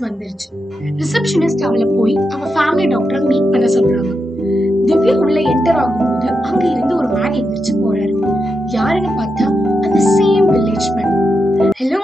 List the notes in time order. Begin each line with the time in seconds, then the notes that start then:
0.51 G2
0.80 D3
1.09 G3
1.35 B3
1.61 D4 D5
1.90 G3
2.16 G2 G5
2.45 E5
2.72 G3 B3 D4 D5
3.00 E5
3.26 G3 B3 D4 D5
3.55 C5
3.83 E2 B4
4.38 G3 B3 E4
4.92 G3 B3 E4 E5
5.45 E2 A5
5.73 F#5
6.00 A3 B3 C4 E5
6.27 G5
6.54 A3 B3 C4 F#5
6.82 E5
7.10 D2 D5
7.67 G3 A3 D4
8.23 D2 F#5
8.79 D2 G5
9.07 A5
9.36 G3 A3 D4 G5
9.65 F#5
9.91 G3 A3 G5
9.95 D4
10.06 A5
10.35 F#5
10.48 E2 E5
10.77 F#5
11.03 G3 B3 E4 G5
11.60 G3 B3 E4 E5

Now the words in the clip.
வந்துருச்சு. ரிசப்ஷனிஸ்ட் அவளை போய் அவ ஃபேமிலி டாக்டரை மீட் பண்ண சொல்றாங்க. திவ்யா உள்ள என்டர் ஆகும்போது அங்க இருந்து ஒரு மேன் எந்திரிச்சு போறாரு. யாருன்னு பார்த்தா அந்த same village man hello